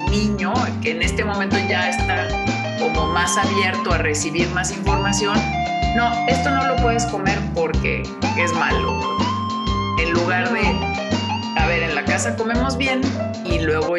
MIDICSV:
0, 0, Header, 1, 6, 480
1, 0, Start_track
1, 0, Tempo, 480000
1, 67, Time_signature, 4, 2, 24, 8
1, 13888, End_track
2, 0, Start_track
2, 0, Title_t, "Lead electric guitar"
2, 0, Program_c, 0, 29
2, 1535, Note_on_c, 0, 79, 94
2, 1675, Note_off_c, 0, 79, 0
2, 1700, Note_on_c, 0, 75, 86
2, 1838, Note_off_c, 0, 75, 0
2, 1851, Note_on_c, 0, 79, 71
2, 1993, Note_off_c, 0, 79, 0
2, 2009, Note_on_c, 0, 79, 76
2, 2152, Note_off_c, 0, 79, 0
2, 2169, Note_on_c, 0, 75, 74
2, 2311, Note_off_c, 0, 75, 0
2, 2332, Note_on_c, 0, 79, 80
2, 2473, Note_off_c, 0, 79, 0
2, 2487, Note_on_c, 0, 79, 95
2, 2630, Note_off_c, 0, 79, 0
2, 2643, Note_on_c, 0, 75, 82
2, 2788, Note_off_c, 0, 75, 0
2, 2813, Note_on_c, 0, 79, 86
2, 2953, Note_off_c, 0, 79, 0
2, 2972, Note_on_c, 0, 84, 90
2, 3888, Note_off_c, 0, 84, 0
2, 4888, Note_on_c, 0, 82, 90
2, 5341, Note_off_c, 0, 82, 0
2, 5372, Note_on_c, 0, 79, 75
2, 5529, Note_off_c, 0, 79, 0
2, 5529, Note_on_c, 0, 77, 90
2, 5660, Note_off_c, 0, 77, 0
2, 5672, Note_on_c, 0, 77, 101
2, 7067, Note_off_c, 0, 77, 0
2, 8244, Note_on_c, 0, 81, 108
2, 8389, Note_off_c, 0, 81, 0
2, 8405, Note_on_c, 0, 84, 84
2, 8550, Note_off_c, 0, 84, 0
2, 8568, Note_on_c, 0, 81, 93
2, 8711, Note_off_c, 0, 81, 0
2, 8719, Note_on_c, 0, 84, 77
2, 8883, Note_off_c, 0, 84, 0
2, 8883, Note_on_c, 0, 81, 97
2, 9029, Note_off_c, 0, 81, 0
2, 9043, Note_on_c, 0, 84, 87
2, 9188, Note_off_c, 0, 84, 0
2, 9212, Note_on_c, 0, 84, 102
2, 10129, Note_off_c, 0, 84, 0
2, 10657, Note_on_c, 0, 82, 101
2, 10796, Note_off_c, 0, 82, 0
2, 10826, Note_on_c, 0, 79, 86
2, 10961, Note_off_c, 0, 79, 0
2, 10984, Note_on_c, 0, 75, 91
2, 11120, Note_off_c, 0, 75, 0
2, 11148, Note_on_c, 0, 82, 84
2, 11282, Note_off_c, 0, 82, 0
2, 11307, Note_on_c, 0, 82, 100
2, 11597, Note_off_c, 0, 82, 0
2, 13888, End_track
3, 0, Start_track
3, 0, Title_t, "Upright piano"
3, 0, Program_c, 1, 0
3, 12078, Note_on_c, 1, 74, 93
3, 12193, Note_on_c, 1, 73, 70
3, 12221, Note_off_c, 1, 74, 0
3, 12236, Note_on_c, 1, 74, 90
3, 12246, Note_off_c, 1, 73, 0
3, 12504, Note_on_c, 1, 75, 57
3, 12541, Note_off_c, 1, 74, 0
3, 12542, Note_off_c, 1, 75, 0
3, 12558, Note_on_c, 1, 76, 87
3, 12862, Note_off_c, 1, 76, 0
3, 12864, Note_on_c, 1, 72, 84
3, 13151, Note_on_c, 1, 75, 57
3, 13175, Note_off_c, 1, 72, 0
3, 13193, Note_on_c, 1, 76, 94
3, 13205, Note_off_c, 1, 75, 0
3, 13457, Note_on_c, 1, 73, 66
3, 13496, Note_off_c, 1, 73, 0
3, 13498, Note_on_c, 1, 74, 91
3, 13500, Note_off_c, 1, 76, 0
3, 13812, Note_off_c, 1, 74, 0
3, 13824, Note_on_c, 1, 72, 85
3, 13888, Note_off_c, 1, 72, 0
3, 13888, End_track
4, 0, Start_track
4, 0, Title_t, "Clean electric guitar"
4, 0, Program_c, 2, 27
4, 69, Note_on_c, 2, 48, 83
4, 75, Note_on_c, 2, 55, 97
4, 343, Note_off_c, 2, 48, 0
4, 346, Note_off_c, 2, 55, 0
4, 375, Note_on_c, 2, 48, 68
4, 381, Note_on_c, 2, 55, 80
4, 529, Note_off_c, 2, 48, 0
4, 533, Note_off_c, 2, 55, 0
4, 549, Note_on_c, 2, 48, 71
4, 552, Note_on_c, 2, 57, 96
4, 823, Note_off_c, 2, 48, 0
4, 825, Note_off_c, 2, 57, 0
4, 856, Note_on_c, 2, 48, 75
4, 861, Note_on_c, 2, 57, 83
4, 1010, Note_off_c, 2, 48, 0
4, 1012, Note_off_c, 2, 57, 0
4, 1025, Note_on_c, 2, 48, 86
4, 1031, Note_on_c, 2, 55, 97
4, 1301, Note_off_c, 2, 48, 0
4, 1303, Note_off_c, 2, 55, 0
4, 1332, Note_on_c, 2, 48, 79
4, 1337, Note_on_c, 2, 55, 81
4, 1487, Note_off_c, 2, 48, 0
4, 1490, Note_off_c, 2, 55, 0
4, 1499, Note_on_c, 2, 48, 78
4, 1504, Note_on_c, 2, 57, 93
4, 1777, Note_off_c, 2, 48, 0
4, 1780, Note_off_c, 2, 57, 0
4, 1807, Note_on_c, 2, 48, 70
4, 1810, Note_on_c, 2, 57, 81
4, 1964, Note_off_c, 2, 48, 0
4, 1966, Note_off_c, 2, 57, 0
4, 1977, Note_on_c, 2, 48, 84
4, 1982, Note_on_c, 2, 55, 88
4, 2256, Note_off_c, 2, 48, 0
4, 2258, Note_off_c, 2, 55, 0
4, 2289, Note_on_c, 2, 48, 69
4, 2294, Note_on_c, 2, 55, 91
4, 2445, Note_off_c, 2, 48, 0
4, 2448, Note_off_c, 2, 55, 0
4, 2457, Note_on_c, 2, 48, 76
4, 2462, Note_on_c, 2, 57, 88
4, 2736, Note_off_c, 2, 48, 0
4, 2738, Note_off_c, 2, 57, 0
4, 2760, Note_on_c, 2, 48, 82
4, 2767, Note_on_c, 2, 57, 88
4, 2920, Note_off_c, 2, 48, 0
4, 2924, Note_off_c, 2, 57, 0
4, 2932, Note_on_c, 2, 48, 79
4, 2939, Note_on_c, 2, 55, 92
4, 3213, Note_off_c, 2, 48, 0
4, 3216, Note_off_c, 2, 55, 0
4, 3239, Note_on_c, 2, 48, 70
4, 3243, Note_on_c, 2, 55, 86
4, 3397, Note_off_c, 2, 48, 0
4, 3402, Note_off_c, 2, 55, 0
4, 3409, Note_on_c, 2, 48, 80
4, 3416, Note_on_c, 2, 57, 88
4, 3691, Note_off_c, 2, 48, 0
4, 3695, Note_off_c, 2, 57, 0
4, 3713, Note_on_c, 2, 48, 72
4, 3718, Note_on_c, 2, 57, 89
4, 3876, Note_off_c, 2, 48, 0
4, 3879, Note_off_c, 2, 57, 0
4, 3892, Note_on_c, 2, 43, 83
4, 3897, Note_on_c, 2, 50, 96
4, 4173, Note_off_c, 2, 43, 0
4, 4175, Note_off_c, 2, 50, 0
4, 4198, Note_on_c, 2, 43, 74
4, 4205, Note_on_c, 2, 50, 79
4, 4359, Note_off_c, 2, 43, 0
4, 4362, Note_off_c, 2, 50, 0
4, 4371, Note_on_c, 2, 43, 74
4, 4379, Note_on_c, 2, 52, 77
4, 4652, Note_off_c, 2, 43, 0
4, 4656, Note_off_c, 2, 52, 0
4, 4680, Note_on_c, 2, 43, 74
4, 4686, Note_on_c, 2, 52, 87
4, 4840, Note_off_c, 2, 43, 0
4, 4843, Note_off_c, 2, 52, 0
4, 4857, Note_on_c, 2, 43, 94
4, 4863, Note_on_c, 2, 50, 107
4, 5135, Note_off_c, 2, 43, 0
4, 5138, Note_off_c, 2, 50, 0
4, 5166, Note_on_c, 2, 43, 76
4, 5170, Note_on_c, 2, 50, 85
4, 5319, Note_off_c, 2, 43, 0
4, 5325, Note_off_c, 2, 50, 0
4, 5331, Note_on_c, 2, 43, 89
4, 5338, Note_on_c, 2, 52, 91
4, 5612, Note_off_c, 2, 43, 0
4, 5616, Note_off_c, 2, 52, 0
4, 5642, Note_on_c, 2, 43, 73
4, 5648, Note_on_c, 2, 52, 83
4, 5801, Note_off_c, 2, 43, 0
4, 5804, Note_off_c, 2, 52, 0
4, 5814, Note_on_c, 2, 43, 73
4, 5819, Note_on_c, 2, 50, 86
4, 6094, Note_off_c, 2, 43, 0
4, 6096, Note_off_c, 2, 50, 0
4, 6120, Note_on_c, 2, 43, 69
4, 6125, Note_on_c, 2, 50, 78
4, 6275, Note_off_c, 2, 43, 0
4, 6283, Note_off_c, 2, 50, 0
4, 6287, Note_on_c, 2, 43, 72
4, 6291, Note_on_c, 2, 52, 92
4, 6570, Note_off_c, 2, 43, 0
4, 6573, Note_off_c, 2, 52, 0
4, 6593, Note_on_c, 2, 43, 65
4, 6598, Note_on_c, 2, 52, 88
4, 6757, Note_off_c, 2, 43, 0
4, 6759, Note_off_c, 2, 52, 0
4, 6770, Note_on_c, 2, 43, 88
4, 6777, Note_on_c, 2, 50, 92
4, 7052, Note_off_c, 2, 43, 0
4, 7056, Note_off_c, 2, 50, 0
4, 7082, Note_on_c, 2, 43, 73
4, 7083, Note_on_c, 2, 50, 89
4, 7241, Note_off_c, 2, 43, 0
4, 7242, Note_off_c, 2, 50, 0
4, 7252, Note_on_c, 2, 43, 85
4, 7257, Note_on_c, 2, 52, 100
4, 7533, Note_off_c, 2, 43, 0
4, 7536, Note_off_c, 2, 52, 0
4, 7562, Note_on_c, 2, 43, 77
4, 7567, Note_on_c, 2, 52, 88
4, 7722, Note_off_c, 2, 43, 0
4, 7724, Note_off_c, 2, 52, 0
4, 7741, Note_on_c, 2, 48, 84
4, 7751, Note_on_c, 2, 55, 85
4, 8018, Note_off_c, 2, 48, 0
4, 8023, Note_off_c, 2, 55, 0
4, 8048, Note_on_c, 2, 48, 78
4, 8052, Note_on_c, 2, 55, 86
4, 8205, Note_off_c, 2, 48, 0
4, 8206, Note_off_c, 2, 55, 0
4, 8217, Note_on_c, 2, 48, 76
4, 8218, Note_on_c, 2, 57, 91
4, 8496, Note_off_c, 2, 48, 0
4, 8496, Note_off_c, 2, 57, 0
4, 8524, Note_on_c, 2, 48, 86
4, 8526, Note_on_c, 2, 57, 80
4, 8683, Note_off_c, 2, 48, 0
4, 8684, Note_off_c, 2, 57, 0
4, 8700, Note_on_c, 2, 48, 81
4, 8704, Note_on_c, 2, 55, 102
4, 8978, Note_off_c, 2, 48, 0
4, 8980, Note_off_c, 2, 55, 0
4, 9005, Note_on_c, 2, 48, 82
4, 9011, Note_on_c, 2, 55, 88
4, 9163, Note_off_c, 2, 48, 0
4, 9166, Note_off_c, 2, 55, 0
4, 9180, Note_on_c, 2, 48, 85
4, 9184, Note_on_c, 2, 57, 90
4, 9458, Note_off_c, 2, 48, 0
4, 9460, Note_off_c, 2, 57, 0
4, 9491, Note_on_c, 2, 48, 84
4, 9494, Note_on_c, 2, 57, 86
4, 9646, Note_off_c, 2, 48, 0
4, 9648, Note_off_c, 2, 57, 0
4, 9666, Note_on_c, 2, 48, 84
4, 9671, Note_on_c, 2, 55, 89
4, 9941, Note_off_c, 2, 48, 0
4, 9944, Note_off_c, 2, 55, 0
4, 9965, Note_on_c, 2, 48, 80
4, 9970, Note_on_c, 2, 55, 80
4, 10124, Note_off_c, 2, 48, 0
4, 10126, Note_off_c, 2, 55, 0
4, 10140, Note_on_c, 2, 48, 80
4, 10147, Note_on_c, 2, 57, 88
4, 10418, Note_off_c, 2, 48, 0
4, 10422, Note_off_c, 2, 57, 0
4, 10454, Note_on_c, 2, 48, 78
4, 10458, Note_on_c, 2, 57, 87
4, 10608, Note_off_c, 2, 48, 0
4, 10610, Note_off_c, 2, 57, 0
4, 10623, Note_on_c, 2, 48, 85
4, 10627, Note_on_c, 2, 55, 91
4, 10900, Note_off_c, 2, 48, 0
4, 10902, Note_off_c, 2, 55, 0
4, 10930, Note_on_c, 2, 48, 78
4, 10936, Note_on_c, 2, 55, 91
4, 11086, Note_off_c, 2, 48, 0
4, 11090, Note_off_c, 2, 55, 0
4, 11107, Note_on_c, 2, 48, 80
4, 11111, Note_on_c, 2, 57, 99
4, 11382, Note_off_c, 2, 48, 0
4, 11384, Note_off_c, 2, 57, 0
4, 11416, Note_on_c, 2, 48, 76
4, 11420, Note_on_c, 2, 57, 80
4, 11569, Note_off_c, 2, 48, 0
4, 11571, Note_off_c, 2, 57, 0
4, 11588, Note_on_c, 2, 48, 77
4, 11590, Note_on_c, 2, 55, 79
4, 11862, Note_off_c, 2, 48, 0
4, 11863, Note_off_c, 2, 55, 0
4, 11896, Note_on_c, 2, 48, 71
4, 11900, Note_on_c, 2, 55, 84
4, 12050, Note_off_c, 2, 48, 0
4, 12052, Note_off_c, 2, 55, 0
4, 12071, Note_on_c, 2, 48, 71
4, 12076, Note_on_c, 2, 57, 86
4, 12344, Note_off_c, 2, 48, 0
4, 12347, Note_off_c, 2, 57, 0
4, 12374, Note_on_c, 2, 48, 72
4, 12380, Note_on_c, 2, 57, 76
4, 12529, Note_off_c, 2, 48, 0
4, 12532, Note_off_c, 2, 57, 0
4, 12546, Note_on_c, 2, 48, 75
4, 12550, Note_on_c, 2, 55, 83
4, 12822, Note_off_c, 2, 48, 0
4, 12824, Note_off_c, 2, 55, 0
4, 12854, Note_on_c, 2, 48, 72
4, 12859, Note_on_c, 2, 55, 72
4, 13008, Note_off_c, 2, 48, 0
4, 13011, Note_off_c, 2, 55, 0
4, 13025, Note_on_c, 2, 48, 82
4, 13033, Note_on_c, 2, 57, 99
4, 13301, Note_off_c, 2, 48, 0
4, 13305, Note_off_c, 2, 57, 0
4, 13336, Note_on_c, 2, 48, 67
4, 13339, Note_on_c, 2, 57, 80
4, 13490, Note_off_c, 2, 48, 0
4, 13491, Note_off_c, 2, 57, 0
4, 13509, Note_on_c, 2, 41, 70
4, 13512, Note_on_c, 2, 48, 91
4, 13783, Note_off_c, 2, 41, 0
4, 13785, Note_off_c, 2, 48, 0
4, 13814, Note_on_c, 2, 41, 69
4, 13822, Note_on_c, 2, 48, 82
4, 13888, Note_off_c, 2, 41, 0
4, 13888, Note_off_c, 2, 48, 0
4, 13888, End_track
5, 0, Start_track
5, 0, Title_t, "Fingered electric bass"
5, 0, Program_c, 3, 33
5, 71, Note_on_c, 3, 36, 85
5, 359, Note_off_c, 3, 36, 0
5, 538, Note_on_c, 3, 43, 97
5, 829, Note_off_c, 3, 43, 0
5, 1028, Note_on_c, 3, 40, 86
5, 1317, Note_off_c, 3, 40, 0
5, 1504, Note_on_c, 3, 43, 91
5, 1793, Note_off_c, 3, 43, 0
5, 1986, Note_on_c, 3, 43, 94
5, 2275, Note_off_c, 3, 43, 0
5, 2455, Note_on_c, 3, 45, 90
5, 2747, Note_off_c, 3, 45, 0
5, 2943, Note_on_c, 3, 40, 86
5, 3232, Note_off_c, 3, 40, 0
5, 3424, Note_on_c, 3, 43, 86
5, 3713, Note_off_c, 3, 43, 0
5, 3903, Note_on_c, 3, 31, 94
5, 4192, Note_off_c, 3, 31, 0
5, 4382, Note_on_c, 3, 38, 95
5, 4671, Note_off_c, 3, 38, 0
5, 4867, Note_on_c, 3, 35, 94
5, 5155, Note_off_c, 3, 35, 0
5, 5342, Note_on_c, 3, 38, 99
5, 5632, Note_off_c, 3, 38, 0
5, 5823, Note_on_c, 3, 38, 84
5, 6113, Note_off_c, 3, 38, 0
5, 6299, Note_on_c, 3, 40, 91
5, 6590, Note_off_c, 3, 40, 0
5, 6780, Note_on_c, 3, 35, 91
5, 7071, Note_off_c, 3, 35, 0
5, 7253, Note_on_c, 3, 38, 92
5, 7546, Note_off_c, 3, 38, 0
5, 7738, Note_on_c, 3, 36, 96
5, 8029, Note_off_c, 3, 36, 0
5, 8217, Note_on_c, 3, 43, 98
5, 8509, Note_off_c, 3, 43, 0
5, 8701, Note_on_c, 3, 40, 99
5, 8991, Note_off_c, 3, 40, 0
5, 9180, Note_on_c, 3, 43, 97
5, 9471, Note_off_c, 3, 43, 0
5, 9663, Note_on_c, 3, 43, 82
5, 9953, Note_off_c, 3, 43, 0
5, 10138, Note_on_c, 3, 45, 91
5, 10430, Note_off_c, 3, 45, 0
5, 10629, Note_on_c, 3, 40, 97
5, 10917, Note_off_c, 3, 40, 0
5, 11104, Note_on_c, 3, 43, 93
5, 11394, Note_off_c, 3, 43, 0
5, 11592, Note_on_c, 3, 36, 83
5, 11879, Note_off_c, 3, 36, 0
5, 12065, Note_on_c, 3, 43, 90
5, 12355, Note_off_c, 3, 43, 0
5, 12546, Note_on_c, 3, 40, 86
5, 12836, Note_off_c, 3, 40, 0
5, 13026, Note_on_c, 3, 43, 83
5, 13315, Note_off_c, 3, 43, 0
5, 13505, Note_on_c, 3, 29, 83
5, 13795, Note_off_c, 3, 29, 0
5, 13888, End_track
6, 0, Start_track
6, 0, Title_t, "Drums"
6, 72, Note_on_c, 9, 36, 109
6, 73, Note_on_c, 9, 42, 82
6, 172, Note_off_c, 9, 36, 0
6, 173, Note_off_c, 9, 42, 0
6, 384, Note_on_c, 9, 42, 53
6, 484, Note_off_c, 9, 42, 0
6, 551, Note_on_c, 9, 42, 84
6, 563, Note_on_c, 9, 38, 117
6, 651, Note_off_c, 9, 42, 0
6, 663, Note_off_c, 9, 38, 0
6, 857, Note_on_c, 9, 42, 64
6, 957, Note_off_c, 9, 42, 0
6, 1030, Note_on_c, 9, 36, 110
6, 1030, Note_on_c, 9, 42, 79
6, 1130, Note_off_c, 9, 36, 0
6, 1130, Note_off_c, 9, 42, 0
6, 1335, Note_on_c, 9, 42, 54
6, 1435, Note_off_c, 9, 42, 0
6, 1507, Note_on_c, 9, 42, 73
6, 1519, Note_on_c, 9, 38, 109
6, 1607, Note_off_c, 9, 42, 0
6, 1619, Note_off_c, 9, 38, 0
6, 1814, Note_on_c, 9, 42, 66
6, 1914, Note_off_c, 9, 42, 0
6, 1984, Note_on_c, 9, 42, 85
6, 1987, Note_on_c, 9, 36, 101
6, 2084, Note_off_c, 9, 42, 0
6, 2087, Note_off_c, 9, 36, 0
6, 2293, Note_on_c, 9, 42, 65
6, 2295, Note_on_c, 9, 36, 74
6, 2393, Note_off_c, 9, 42, 0
6, 2395, Note_off_c, 9, 36, 0
6, 2465, Note_on_c, 9, 42, 86
6, 2477, Note_on_c, 9, 38, 111
6, 2565, Note_off_c, 9, 42, 0
6, 2577, Note_off_c, 9, 38, 0
6, 2777, Note_on_c, 9, 42, 73
6, 2789, Note_on_c, 9, 38, 31
6, 2877, Note_off_c, 9, 42, 0
6, 2889, Note_off_c, 9, 38, 0
6, 2943, Note_on_c, 9, 42, 81
6, 2946, Note_on_c, 9, 36, 108
6, 3043, Note_off_c, 9, 42, 0
6, 3046, Note_off_c, 9, 36, 0
6, 3251, Note_on_c, 9, 42, 58
6, 3351, Note_off_c, 9, 42, 0
6, 3429, Note_on_c, 9, 42, 79
6, 3441, Note_on_c, 9, 38, 104
6, 3529, Note_off_c, 9, 42, 0
6, 3541, Note_off_c, 9, 38, 0
6, 3736, Note_on_c, 9, 42, 63
6, 3836, Note_off_c, 9, 42, 0
6, 3904, Note_on_c, 9, 42, 90
6, 3905, Note_on_c, 9, 36, 113
6, 4004, Note_off_c, 9, 42, 0
6, 4005, Note_off_c, 9, 36, 0
6, 4214, Note_on_c, 9, 42, 59
6, 4314, Note_off_c, 9, 42, 0
6, 4388, Note_on_c, 9, 42, 82
6, 4400, Note_on_c, 9, 38, 114
6, 4488, Note_off_c, 9, 42, 0
6, 4500, Note_off_c, 9, 38, 0
6, 4694, Note_on_c, 9, 42, 64
6, 4706, Note_on_c, 9, 38, 35
6, 4794, Note_off_c, 9, 42, 0
6, 4806, Note_off_c, 9, 38, 0
6, 4865, Note_on_c, 9, 36, 106
6, 4869, Note_on_c, 9, 42, 73
6, 4965, Note_off_c, 9, 36, 0
6, 4969, Note_off_c, 9, 42, 0
6, 5174, Note_on_c, 9, 42, 58
6, 5274, Note_off_c, 9, 42, 0
6, 5343, Note_on_c, 9, 42, 75
6, 5355, Note_on_c, 9, 38, 99
6, 5443, Note_off_c, 9, 42, 0
6, 5455, Note_off_c, 9, 38, 0
6, 5654, Note_on_c, 9, 42, 61
6, 5754, Note_off_c, 9, 42, 0
6, 5824, Note_on_c, 9, 36, 106
6, 5826, Note_on_c, 9, 42, 84
6, 5924, Note_off_c, 9, 36, 0
6, 5926, Note_off_c, 9, 42, 0
6, 6130, Note_on_c, 9, 42, 59
6, 6230, Note_off_c, 9, 42, 0
6, 6299, Note_on_c, 9, 42, 91
6, 6311, Note_on_c, 9, 38, 110
6, 6399, Note_off_c, 9, 42, 0
6, 6411, Note_off_c, 9, 38, 0
6, 6608, Note_on_c, 9, 42, 71
6, 6708, Note_off_c, 9, 42, 0
6, 6775, Note_on_c, 9, 42, 74
6, 6779, Note_on_c, 9, 36, 106
6, 6875, Note_off_c, 9, 42, 0
6, 6879, Note_off_c, 9, 36, 0
6, 7080, Note_on_c, 9, 42, 55
6, 7180, Note_off_c, 9, 42, 0
6, 7260, Note_on_c, 9, 42, 81
6, 7272, Note_on_c, 9, 38, 102
6, 7360, Note_off_c, 9, 42, 0
6, 7372, Note_off_c, 9, 38, 0
6, 7566, Note_on_c, 9, 42, 66
6, 7666, Note_off_c, 9, 42, 0
6, 7735, Note_on_c, 9, 42, 81
6, 7739, Note_on_c, 9, 36, 113
6, 7835, Note_off_c, 9, 42, 0
6, 7839, Note_off_c, 9, 36, 0
6, 8042, Note_on_c, 9, 42, 67
6, 8142, Note_off_c, 9, 42, 0
6, 8217, Note_on_c, 9, 42, 87
6, 8230, Note_on_c, 9, 38, 111
6, 8317, Note_off_c, 9, 42, 0
6, 8330, Note_off_c, 9, 38, 0
6, 8529, Note_on_c, 9, 42, 69
6, 8541, Note_on_c, 9, 38, 34
6, 8629, Note_off_c, 9, 42, 0
6, 8641, Note_off_c, 9, 38, 0
6, 8700, Note_on_c, 9, 42, 76
6, 8703, Note_on_c, 9, 36, 94
6, 8800, Note_off_c, 9, 42, 0
6, 8803, Note_off_c, 9, 36, 0
6, 9012, Note_on_c, 9, 42, 53
6, 9112, Note_off_c, 9, 42, 0
6, 9191, Note_on_c, 9, 42, 74
6, 9203, Note_on_c, 9, 38, 104
6, 9291, Note_off_c, 9, 42, 0
6, 9303, Note_off_c, 9, 38, 0
6, 9494, Note_on_c, 9, 42, 64
6, 9594, Note_off_c, 9, 42, 0
6, 9667, Note_on_c, 9, 36, 109
6, 9668, Note_on_c, 9, 42, 78
6, 9767, Note_off_c, 9, 36, 0
6, 9768, Note_off_c, 9, 42, 0
6, 9975, Note_on_c, 9, 36, 81
6, 9977, Note_on_c, 9, 42, 63
6, 10075, Note_off_c, 9, 36, 0
6, 10077, Note_off_c, 9, 42, 0
6, 10148, Note_on_c, 9, 42, 88
6, 10160, Note_on_c, 9, 38, 110
6, 10248, Note_off_c, 9, 42, 0
6, 10260, Note_off_c, 9, 38, 0
6, 10452, Note_on_c, 9, 42, 67
6, 10551, Note_off_c, 9, 42, 0
6, 10630, Note_on_c, 9, 36, 100
6, 10632, Note_on_c, 9, 42, 81
6, 10730, Note_off_c, 9, 36, 0
6, 10732, Note_off_c, 9, 42, 0
6, 10942, Note_on_c, 9, 42, 59
6, 11042, Note_off_c, 9, 42, 0
6, 11110, Note_on_c, 9, 42, 82
6, 11122, Note_on_c, 9, 38, 108
6, 11210, Note_off_c, 9, 42, 0
6, 11222, Note_off_c, 9, 38, 0
6, 11425, Note_on_c, 9, 42, 69
6, 11525, Note_off_c, 9, 42, 0
6, 11592, Note_on_c, 9, 36, 106
6, 11593, Note_on_c, 9, 49, 93
6, 11692, Note_off_c, 9, 36, 0
6, 11693, Note_off_c, 9, 49, 0
6, 11898, Note_on_c, 9, 42, 59
6, 11998, Note_off_c, 9, 42, 0
6, 12066, Note_on_c, 9, 42, 79
6, 12078, Note_on_c, 9, 38, 113
6, 12166, Note_off_c, 9, 42, 0
6, 12178, Note_off_c, 9, 38, 0
6, 12378, Note_on_c, 9, 42, 60
6, 12478, Note_off_c, 9, 42, 0
6, 12547, Note_on_c, 9, 42, 72
6, 12548, Note_on_c, 9, 36, 103
6, 12647, Note_off_c, 9, 42, 0
6, 12648, Note_off_c, 9, 36, 0
6, 12855, Note_on_c, 9, 42, 52
6, 12955, Note_off_c, 9, 42, 0
6, 13023, Note_on_c, 9, 42, 80
6, 13035, Note_on_c, 9, 38, 99
6, 13123, Note_off_c, 9, 42, 0
6, 13135, Note_off_c, 9, 38, 0
6, 13335, Note_on_c, 9, 42, 59
6, 13435, Note_off_c, 9, 42, 0
6, 13504, Note_on_c, 9, 42, 77
6, 13506, Note_on_c, 9, 36, 106
6, 13604, Note_off_c, 9, 42, 0
6, 13606, Note_off_c, 9, 36, 0
6, 13812, Note_on_c, 9, 42, 62
6, 13888, Note_off_c, 9, 42, 0
6, 13888, End_track
0, 0, End_of_file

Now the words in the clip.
niño, que en este momento ya está como más abierto a recibir más información. No, esto no lo puedes comer porque es malo, ¿verdad? En lugar de, a ver, en la casa comemos bien y luego